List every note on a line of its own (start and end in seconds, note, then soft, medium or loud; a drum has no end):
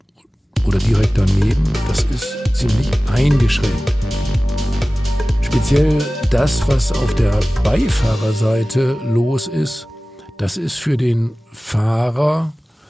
0.56 1.02 G1 loud
0.56 7.85 D3 medium
0.56 7.85 G3 medium
0.56 7.85 A#3 medium
0.56 7.88 G4 medium
0.56 kick loud
0.56 closed hi-hat medium
0.56 shekere medium
0.71 closed hi-hat medium
0.71 shekere soft
0.80 closed hi-hat medium
0.80 open hi-hat loud
0.80 shekere medium
0.94 snare medium
0.94 closed hi-hat soft
0.94 shekere soft
1.03 1.50 G1 medium
1.03 kick loud
1.03 snare loud
1.03 closed hi-hat medium
1.03 shekere medium
1.18 closed hi-hat medium
1.18 shekere soft
1.22 7.89 D5 medium
1.27 snare medium
1.27 closed hi-hat medium
1.27 open hi-hat loud
1.27 shekere medium
1.42 cross-stick medium
1.42 snare soft
1.42 closed hi-hat soft
1.42 shekere soft
1.51 1.87 A1 loud
1.51 kick loud
1.51 cross-stick medium
1.51 closed hi-hat medium
1.51 shekere soft
1.65 closed hi-hat medium
1.65 shekere soft
1.75 1.89 G3 medium
1.75 1.89 D4 medium
1.75 1.89 A#4 medium
1.75 snare medium
1.75 closed hi-hat medium
1.75 open hi-hat loud
1.75 shekere medium
1.89 2.10 G1 medium
1.89 closed hi-hat soft
1.89 shekere soft
1.98 kick loud
1.98 snare loud
1.98 closed hi-hat medium
1.98 shekere soft
2.12 snare soft
2.12 closed hi-hat medium
2.12 shekere soft
2.21 2.43 C5 medium
2.21 snare medium
2.21 closed hi-hat medium
2.21 open hi-hat loud
2.21 shekere loud
2.37 7.89 A#5 medium
2.37 shekere soft
2.45 kick loud
2.45 closed hi-hat medium
2.45 closed hi-hat loud
2.45 shekere soft
2.60 2.81 A#1 medium
2.60 closed hi-hat medium
2.60 shekere soft
2.69 closed hi-hat medium
2.69 open hi-hat loud
2.69 shekere medium
2.82 3.15 G1 loud
2.82 closed hi-hat soft
2.82 shekere soft
2.93 kick loud
2.93 snare loud
2.93 closed hi-hat medium
2.93 closed hi-hat loud
3.07 closed hi-hat medium
3.07 shekere soft
3.16 3.52 G1 loud
3.16 closed hi-hat medium
3.16 open hi-hat loud
3.16 shekere medium
3.30 3.37 G4 medium
3.30 cross-stick medium
3.30 snare medium
3.30 closed hi-hat soft
3.30 shekere soft
3.40 3.49 G4 medium
3.40 kick loud
3.40 cross-stick medium
3.40 closed hi-hat medium
3.40 shekere medium
3.54 3.76 G1 loud
3.54 snare soft
3.54 closed hi-hat medium
3.54 shekere soft
3.63 3.78 G3 medium
3.63 3.78 D4 medium
3.63 3.78 A#4 medium
3.63 snare medium
3.63 snare soft
3.63 closed hi-hat medium
3.63 open hi-hat loud
3.63 shekere loud
3.78 closed hi-hat soft
3.78 shekere soft
3.87 kick loud
3.87 snare loud
3.87 closed hi-hat medium
3.87 shekere medium
4.02 4.09 G2 loud
4.02 closed hi-hat medium
4.02 shekere soft
4.11 4.23 G1 medium
4.11 snare medium
4.11 open hi-hat loud
4.11 open hi-hat medium
4.11 shekere medium
4.25 4.33 G1 medium
4.25 closed hi-hat soft
4.25 shekere soft
4.34 4.80 G1 loud
4.34 kick loud
4.34 closed hi-hat medium
4.49 closed hi-hat medium
4.49 shekere soft
4.58 closed hi-hat medium
4.58 open hi-hat loud
4.58 shekere medium
4.72 snare medium
4.72 closed hi-hat soft
4.72 shekere soft
4.82 5.28 G1 loud
4.82 kick loud
4.82 snare loud
4.82 closed hi-hat medium
4.82 closed hi-hat loud
4.96 closed hi-hat medium
4.96 shekere soft
5.05 snare medium
5.05 closed hi-hat medium
5.05 open hi-hat loud
5.05 shekere loud
5.20 cross-stick medium
5.20 snare soft
5.20 closed hi-hat soft
5.20 shekere soft
5.29 5.65 A1 loud
5.29 kick loud
5.29 cross-stick medium
5.29 closed hi-hat medium
5.29 shekere medium
5.43 closed hi-hat medium
5.43 shekere soft
5.51 5.67 G3 medium
5.51 5.67 D4 medium
5.51 5.67 A#4 medium
5.51 snare medium
5.51 closed hi-hat medium
5.51 open hi-hat loud
5.51 shekere medium
5.67 5.88 G1 loud
5.67 snare loud
5.67 closed hi-hat medium
5.67 closed hi-hat soft
5.67 shekere soft
5.76 kick loud
5.76 snare loud
5.76 closed hi-hat medium
5.76 shekere medium
5.90 snare soft
5.90 closed hi-hat medium
5.90 shekere soft
6.00 6.21 C5 loud
6.00 snare medium
6.00 closed hi-hat medium
6.00 open hi-hat loud
6.00 shekere medium
6.14 shekere soft
6.23 kick loud
6.23 closed hi-hat medium
6.23 shekere medium
6.38 6.59 A#1 medium
6.38 closed hi-hat medium
6.38 shekere soft
6.47 closed hi-hat medium
6.47 open hi-hat loud
6.47 shekere loud
6.61 6.93 G1 loud
6.61 closed hi-hat soft
6.61 shekere soft
6.70 kick loud
6.70 snare loud
6.70 closed hi-hat medium
6.70 shekere medium
6.85 closed hi-hat medium
6.85 shekere soft
6.94 7.30 G1 loud
6.94 7.32 G4 medium
6.94 closed hi-hat medium
6.94 open hi-hat loud
6.94 shekere medium
7.08 cross-stick medium
7.08 snare medium
7.08 closed hi-hat soft
7.08 shekere soft
7.17 kick loud
7.17 cross-stick medium
7.17 closed hi-hat medium
7.17 shekere medium
7.32 7.54 F1 loud
7.32 snare soft
7.32 closed hi-hat medium
7.32 shekere soft
7.41 snare medium
7.41 closed hi-hat medium
7.41 open hi-hat loud
7.41 shekere loud
7.56 7.77 A#1 loud
7.56 closed hi-hat soft
7.56 shekere soft
7.65 kick loud
7.65 snare loud
7.65 closed hi-hat medium
7.65 shekere medium
7.79 closed hi-hat soft
7.79 shekere soft
7.89 8.11 G1 loud
7.89 8.07 G3 medium
7.89 8.11 G3 medium
7.89 8.07 D4 medium
7.89 8.11 G4 medium
7.89 9.74 G4 medium
7.89 8.07 A#4 medium
7.89 8.11 A#4 medium
7.89 8.11 D5 medium
7.89 kick loud
7.89 crash medium
7.89 shekere medium
7.97 9.74 D5 medium
8.04 shekere soft
8.29 9.97 A#5 medium